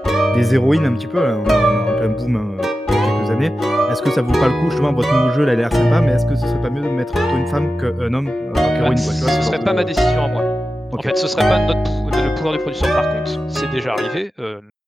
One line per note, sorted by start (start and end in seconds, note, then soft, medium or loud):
0.04 0.97 G2 loud
0.04 0.75 D#4 medium
0.04 0.75 G4 medium
0.04 0.73 A#4 medium
0.04 1.44 A#4 medium
0.04 0.75 C#5 medium
0.09 1.49 D#5 medium
0.74 1.17 D#4 medium
0.74 1.16 G4 medium
0.74 1.17 A#4 medium
0.74 1.15 C#5 medium
1.16 1.44 D#4 soft
1.16 1.44 G4 medium
1.16 1.45 C#5 medium
1.44 2.38 A#1 medium
1.44 1.87 D#4 medium
1.44 1.87 G4 medium
1.44 1.87 A#4 medium
1.44 1.85 C#5 medium
1.49 2.56 A#4 medium
1.49 1.66 D5 loud
1.66 2.64 C#5 loud
1.87 2.60 D#4 soft
1.87 2.58 G4 soft
1.87 2.57 C#5 medium
2.58 2.87 D#4 soft
2.58 2.88 G4 soft
2.58 2.87 C#5 soft
2.63 2.70 G4 medium
2.63 2.71 A#4 medium
2.87 3.80 G#2 loud
2.87 3.58 D#4 medium
2.87 3.59 F#4 medium
2.87 3.58 G#4 medium
2.87 3.56 G#4 medium
2.87 3.59 B4 medium
2.92 3.63 C#5 medium
3.58 4.01 D#4 medium
3.58 4.00 F#4 medium
3.58 4.00 G#4 medium
3.58 4.02 B4 medium
3.58 3.99 B4 medium
3.63 4.04 D#5 medium
4.01 4.28 D#4 soft
4.01 4.29 F#4 soft
4.01 4.12 A#4 medium
4.06 4.13 C#5 medium
4.28 5.21 D#2 medium
4.28 4.71 D#4 medium
4.28 4.71 F#4 medium
4.28 4.71 G#4 medium
4.28 4.69 B4 medium
4.33 4.98 G#4 medium
4.33 5.01 B4 medium
4.70 5.42 D#4 soft
4.70 5.41 F#4 soft
4.70 5.40 B4 medium
5.02 5.68 B4 medium
5.02 5.75 D#5 medium
5.41 5.71 D#4 soft
5.41 5.71 F#4 soft
5.41 5.71 B4 soft
5.71 6.63 A#1 loud
5.71 6.41 D4 medium
5.71 6.42 F4 medium
5.71 6.41 G#4 medium
5.71 6.43 A#4 medium
5.71 7.11 A#4 medium
5.71 5.86 D#5 medium
5.86 7.19 D5 medium
6.42 6.84 D4 medium
6.42 6.83 F4 medium
6.42 6.84 G#4 medium
6.42 6.82 A#4 medium
6.83 7.13 D4 soft
6.83 7.13 F4 medium
6.83 7.12 A#4 medium
7.13 8.05 F2 medium
7.13 7.55 D4 medium
7.13 7.55 F4 medium
7.13 8.23 F4 medium
7.13 7.55 G#4 medium
7.13 7.54 A#4 medium
7.13 8.23 A#4 medium
7.55 8.26 D4 soft
7.55 8.25 F4 soft
7.55 8.25 A#4 soft
8.25 8.54 D4 soft
8.25 8.55 F4 soft
8.25 8.53 A#4 medium
8.55 9.47 D#2 loud
8.55 9.26 D#4 medium
8.55 9.27 F#4 medium
8.55 9.24 A#4 medium
8.55 9.26 C#5 medium
8.55 9.23 D#5 medium
8.55 9.28 F#5 medium
9.25 9.68 D#4 medium
9.25 9.67 F#4 medium
9.25 9.68 A#4 medium
9.25 9.66 C#5 medium
9.25 9.94 C#5 medium
9.25 9.94 F5 loud
9.67 9.95 D#4 soft
9.67 9.96 F#4 soft
9.67 9.96 C#5 soft
9.96 10.89 A#1 medium
9.96 10.39 D#4 medium
9.96 10.37 F#4 medium
9.96 10.38 A#4 medium
9.96 10.37 C#5 medium
9.96 11.35 D#5 medium
9.96 10.08 F5 loud
10.08 11.40 F#5 loud
10.38 11.11 D#4 soft
10.38 11.10 F#4 soft
10.38 11.09 C#5 medium
11.10 11.38 D#4 soft
11.10 11.39 F#4 soft
11.10 11.39 C#5 medium
11.38 12.31 G#1 loud
11.38 12.10 D#4 medium
11.38 12.10 F#4 medium
11.38 12.10 G#4 medium
11.38 12.11 C5 medium
11.38 12.07 D#5 medium
11.38 12.06 G#5 loud
12.10 12.52 D#4 medium
12.10 12.52 F#4 medium
12.10 12.52 G#4 medium
12.10 12.51 C5 medium
12.10 12.78 C5 medium
12.10 12.83 F5 medium
12.52 12.80 D#4 soft
12.52 12.81 F#4 soft
12.52 12.81 C5 soft
12.80 13.73 D#2 medium
12.80 13.23 D#4 medium
12.80 13.23 F#4 medium
12.80 13.23 G#4 medium
12.80 13.24 C5 medium
12.80 13.36 D#5 medium
12.84 13.50 C5 medium
13.24 13.94 D#4 soft
13.24 13.93 F#4 soft
13.36 13.55 C#5 medium
13.55 13.93 G#4 medium
13.55 13.97 C#5 medium
13.93 14.18 D#4 soft
13.93 14.18 F#4 soft
13.93 14.18 C5 soft
13.98 14.18 G#4 medium
13.98 14.18 C5 medium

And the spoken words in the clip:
des héroïnes un petit peu là, on est on est en plein boom, heu, depuis quelques années. Est-ce que ça vaut pas le coup justement, votre nouveau jeu, il a l'air sympa, mais est-ce que ce serait pas mieux de mettre plutôt une femme qu'un homme en tant Bah, qu'héroïne, quoi? Tu vois, ce ce serait pas ma de décision à moi. En OK. fait, ce serait pas notre pou le pouvoir du producteur. Par contre, c'est déjà arrivé, heu,